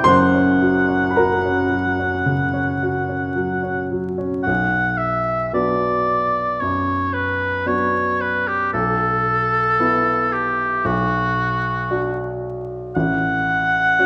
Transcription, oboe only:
0.08 F#5
4.43 F#5
4.97 E5
5.54 D5
6.60 C#5
7.13 B4
7.67 C#5
8.21 B4
8.48 G4
8.73 A4
10.33 G4
10.86 F#4
12.95 F#5

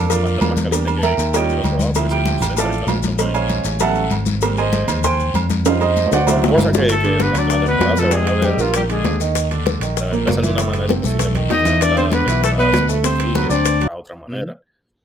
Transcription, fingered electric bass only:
Already playing: F2
0.41 E2
1.18 D#2
1.64 D2
2.41 A1
2.87 A#1
3.65 A1
4.11 G#1
4.88 D#2
5.34 F2
6.12 D2
6.56 G1
7.34 D2
7.80 F2
8.57 A#1
9.04 D#2
9.80 A#1
10.27 F#1
11.04 B1
11.50 E2
12.26 B1
12.73 D2
13.50 D2

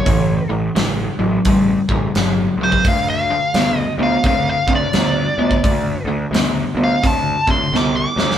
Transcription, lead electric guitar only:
Already playing: C#5
2.64 C5
2.88 F5
3.10 F5
3.78 D#5
4.03 F5
4.27 F5
4.50 F5
4.75 D5
6.84 F5
7.07 A5
7.50 C6
7.77 D6
7.96 D6

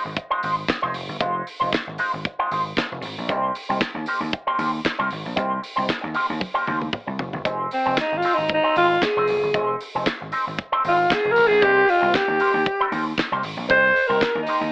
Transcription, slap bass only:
0.05 G#1
0.43 G#1
0.83 F1
0.94 F1
1.08 G1
1.21 F1
1.61 F1
1.87 G#1
2.13 G#1
2.51 G#1
2.92 F1
3.04 G#1
3.18 A#1
3.30 C2
3.69 C2
3.94 D#2
4.20 D#2
4.58 D#2
4.99 C2
5.12 G#1
5.25 A#1
5.38 C2
5.78 C2
6.03 D#2
6.30 D#2
6.68 D#2
7.07 C2
7.19 F1
7.33 G1
7.46 F1
7.86 F1
8.12 G#1
8.38 G#1
8.76 G#1
9.16 F1
9.29 F1
9.43 G1
9.54 F1
9.95 F1
10.21 G#1
10.47 G#1
10.84 G#1
11.25 F1
11.37 G#1
11.50 A#1
11.63 C2
12.02 C2
12.28 D#2
12.54 D#2
12.92 D#2
13.31 C2
13.44 G#1
13.57 A#1
13.70 C2
14.09 C2
14.35 D#2
14.61 D#2

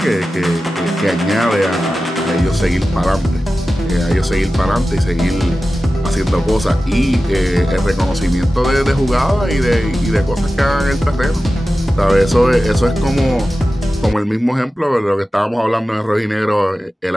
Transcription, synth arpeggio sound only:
0.01 G3
0.23 E3
0.34 E3
0.44 E3
0.66 E3
0.88 G3
1.09 E3
1.31 G3
1.52 E3
1.74 E3
1.95 E3
2.17 E3
2.39 E3
2.60 G3
2.82 E3
2.93 E3
3.03 F3
3.25 E3
3.46 G3
3.68 E3
3.79 E3
3.90 F3
4.11 E3
4.33 G3
4.54 E3
4.65 E3
4.76 F3
4.97 E3
5.19 G3
5.41 E3
5.52 E3
5.62 F3
5.84 E3
6.05 G3
6.27 E3
6.38 E3
6.49 F3
6.70 E3
6.92 G3
7.13 E3
7.24 E3
7.35 F3
7.56 E3
7.78 G3
8.00 E3
8.11 E3
8.21 F3
8.43 E3
8.64 B3
8.86 E3
8.97 G3
9.08 D3
9.29 E3
9.51 G3
9.72 E3
9.83 E3
9.94 F3
10.16 E3
10.37 G3
10.59 E3
10.70 E3
10.80 F3
11.02 E3
11.23 G3
11.45 E3
11.56 E3
11.67 F3
11.88 E3
12.10 G3
12.31 E3
12.42 E3
12.53 F3
12.74 E3
12.96 G3
13.18 E3
13.29 E3
13.39 F3
13.61 E3
13.82 G3
14.04 E3

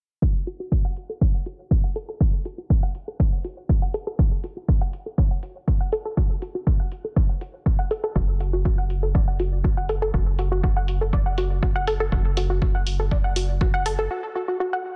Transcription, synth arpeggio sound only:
0.22 F#4
0.47 F#4
0.60 F#4
0.72 F#4
0.85 F#5
1.09 A4
1.21 C#5
1.34 F#5
1.46 F#4
1.71 F#4
1.84 F#5
1.96 A4
2.09 A4
2.21 F#4
2.45 F#4
2.58 F#4
2.70 F#4
2.83 F#5
3.08 A4
3.20 C#5
3.32 F#5
3.44 F#4
3.69 F#4
3.82 F#5
3.94 A4
4.07 A4
4.19 F#4
4.44 F#4
4.57 F#4
4.69 F#4
4.81 F#5
5.06 A4
5.18 C#5
5.31 F#5
5.43 F#4
5.68 F#4
5.80 F#5
5.92 A4
6.05 A4
6.17 F#4
6.42 F#4
6.55 F#4
6.67 F#4
6.80 F#5
7.05 A4
7.16 C#5
7.29 F#5
7.41 F#4
7.66 F#4
7.79 F#5
7.91 A4
8.04 A4
8.16 F#4
8.40 F#4
8.53 F#4
8.65 F#4
8.78 F#5
9.03 A4
9.15 D5
9.28 F#5
9.40 F#4
9.64 F#4
9.77 F#5
9.89 A4
10.02 A4
10.14 F#4
10.39 F#4
10.52 F#4
10.64 F#4
10.77 F#5
11.01 A4
11.13 D5
11.26 F#5
11.38 F#4
11.63 F#4
11.76 F#5
11.88 A4
12.00 A4
12.12 F#4
12.37 F#4
12.50 F#4
12.62 F#4
12.75 F#5
12.99 A4
13.11 D5
13.24 F#5
13.36 F#4
13.61 F#4
13.74 F#5
13.86 A4
13.99 A4
14.11 F#4
14.35 F#4
14.48 F#4
14.60 F#4
14.73 F#5

